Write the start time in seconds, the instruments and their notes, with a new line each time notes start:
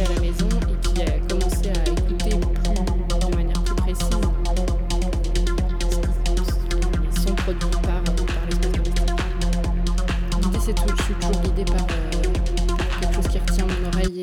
Already playing: synth drone F3 F4
0.05 sub bass F1, synth arpeggio sound F4, closed hi-hat
0.17 synth arpeggio sound F#3, kick, closed hi-hat
0.28 sub bass F1
0.39 sub bass F1, synth arpeggio sound F3, open hi-hat
0.51 sub bass F1, synth arpeggio sound F3, closed hi-hat
0.62 synth arpeggio sound F3, kick, closed hi-hat
0.73 sub bass F1
0.84 sub bass F1, synth arpeggio sound F3, open hi-hat
0.96 sub bass F1, synth arpeggio sound F#3, closed hi-hat
1.07 synth arpeggio sound F3, kick, closed hi-hat
1.18 sub bass F1
1.30 sub bass F1, synth arpeggio sound F3, open hi-hat
1.41 sub bass F1, synth arpeggio sound F#3, closed hi-hat
1.52 synth arpeggio sound F3, kick, closed hi-hat
1.63 sub bass F1, open hi-hat
1.75 sub bass F1, synth arpeggio sound F3, open hi-hat
1.86 sub bass F1, synth arpeggio sound F4, closed hi-hat
1.97 synth arpeggio sound F#3, kick, closed hi-hat
2.09 sub bass F1
2.20 sub bass F1, synth arpeggio sound F3, open hi-hat
2.31 sub bass F1, synth arpeggio sound F3, closed hi-hat
2.42 synth arpeggio sound F3, kick, closed hi-hat
2.54 sub bass F1
2.65 sub bass F1, synth arpeggio sound F3, open hi-hat
2.76 sub bass F1, synth arpeggio sound F#3, closed hi-hat
2.87 synth arpeggio sound F3, kick, closed hi-hat
2.99 sub bass F1
3.10 sub bass F1, synth arpeggio sound F3, open hi-hat
3.21 sub bass F1, synth arpeggio sound F#3, closed hi-hat
3.32 synth arpeggio sound F3, kick, closed hi-hat
3.44 sub bass F1
3.55 sub bass F1, synth arpeggio sound F3, open hi-hat
3.66 sub bass F1, synth arpeggio sound F4, closed hi-hat
3.78 synth arpeggio sound F#3, kick, closed hi-hat
3.89 sub bass F1
4.00 sub bass F1, synth arpeggio sound F3, open hi-hat
4.11 sub bass F1, synth arpeggio sound F3, closed hi-hat
4.23 synth arpeggio sound F3, kick, closed hi-hat
4.34 sub bass F1
4.45 sub bass F1, synth arpeggio sound F3, open hi-hat
4.56 sub bass F1, synth arpeggio sound F#3, closed hi-hat
4.68 synth arpeggio sound F3, kick, closed hi-hat
4.79 sub bass F1
4.90 sub bass F1, synth arpeggio sound F3, open hi-hat
5.02 sub bass F1, synth arpeggio sound F#3, closed hi-hat
5.13 synth arpeggio sound F3, kick, closed hi-hat
5.24 sub bass F1, open hi-hat
5.35 sub bass F1, synth arpeggio sound F3, open hi-hat
5.47 sub bass F1, synth arpeggio sound F4, closed hi-hat
5.58 synth arpeggio sound F#3, kick, closed hi-hat
5.69 sub bass F1
5.81 sub bass F1, synth arpeggio sound F3, open hi-hat
5.92 sub bass F1, synth arpeggio sound F3, closed hi-hat
6.03 synth arpeggio sound F3, kick, closed hi-hat
6.14 sub bass F1
6.26 sub bass F1, synth arpeggio sound F3, open hi-hat
6.37 sub bass F1, synth arpeggio sound F#3, closed hi-hat
6.48 synth arpeggio sound F3, kick, closed hi-hat
6.60 sub bass F1
6.71 sub bass F1, synth arpeggio sound F3, open hi-hat
6.82 sub bass F1, synth arpeggio sound F#3, closed hi-hat
6.93 synth arpeggio sound F3, kick, closed hi-hat
7.05 sub bass F1
7.16 sub bass F1, synth arpeggio sound F3, open hi-hat
7.27 sub bass F1, synth arpeggio sound F4, closed hi-hat
7.39 synth arpeggio sound F#3, kick, clap, closed hi-hat
7.50 sub bass F1
7.61 sub bass F1, synth arpeggio sound F3, open hi-hat
7.72 sub bass F1, synth arpeggio sound F3, closed hi-hat
7.84 synth arpeggio sound F3, kick, closed hi-hat
7.95 sub bass F1
8.06 sub bass F1, synth arpeggio sound F3, open hi-hat
8.17 sub bass F1, synth arpeggio sound F#3, closed hi-hat
8.29 synth arpeggio sound F3, kick, clap, closed hi-hat
8.40 sub bass F1
8.51 sub bass F1, synth arpeggio sound F3, open hi-hat
8.63 sub bass F1, synth arpeggio sound F#3, closed hi-hat
8.74 synth arpeggio sound F3, kick, closed hi-hat
8.85 sub bass F1, open hi-hat
8.96 sub bass F1, synth arpeggio sound F3, open hi-hat
9.08 sub bass F1, synth arpeggio sound F4, closed hi-hat
9.19 synth arpeggio sound F#3, kick, clap, closed hi-hat
9.30 sub bass F1
9.41 sub bass F1, synth arpeggio sound F3, open hi-hat
9.53 sub bass F1, synth arpeggio sound F3, closed hi-hat
9.64 synth arpeggio sound F3, kick, closed hi-hat
9.75 sub bass F1
9.87 sub bass F1, synth arpeggio sound F3, open hi-hat
9.98 sub bass F1, synth arpeggio sound F#3, closed hi-hat
10.09 synth arpeggio sound F3, kick, clap, closed hi-hat
10.20 sub bass F1
10.32 sub bass F1, synth arpeggio sound F3, open hi-hat
10.43 sub bass F1, synth arpeggio sound F#3, closed hi-hat
10.54 synth arpeggio sound F3, kick, closed hi-hat
10.66 sub bass F1
10.77 sub bass F1, synth arpeggio sound F3, open hi-hat
10.88 sub bass F1, synth arpeggio sound F4, closed hi-hat
10.99 synth arpeggio sound F#3, kick, clap, closed hi-hat
11.11 sub bass F1
11.22 sub bass F1, synth arpeggio sound F3, open hi-hat
11.33 sub bass F1, synth arpeggio sound F3, closed hi-hat
11.45 synth arpeggio sound F3, kick, closed hi-hat
11.56 sub bass F1
11.67 sub bass F1, synth arpeggio sound F3, open hi-hat
11.78 sub bass F1, synth arpeggio sound F#3, closed hi-hat
11.90 synth arpeggio sound F3, kick, clap, closed hi-hat
12.01 sub bass F1
12.12 sub bass F1, synth arpeggio sound F3, open hi-hat
12.23 sub bass F1, synth arpeggio sound F#3, closed hi-hat
12.35 synth arpeggio sound F3, kick, closed hi-hat
12.46 sub bass F1, open hi-hat
12.57 sub bass F1, synth arpeggio sound F3, open hi-hat
12.69 sub bass F1, synth arpeggio sound F4, closed hi-hat
12.80 synth arpeggio sound F#3, kick, clap, closed hi-hat
12.91 sub bass F1, clap
13.02 sub bass F1, synth arpeggio sound F3, open hi-hat
13.14 sub bass F1, synth arpeggio sound F3, closed hi-hat
13.25 synth arpeggio sound F3, kick, closed hi-hat
13.36 sub bass F1
13.48 sub bass F1, synth arpeggio sound F3, open hi-hat
13.59 sub bass F1, synth arpeggio sound F#3, closed hi-hat
13.70 synth arpeggio sound F3, kick, clap, closed hi-hat
13.81 sub bass F1
13.93 sub bass F1, synth arpeggio sound F3, open hi-hat
14.04 sub bass F1, synth arpeggio sound F#3, closed hi-hat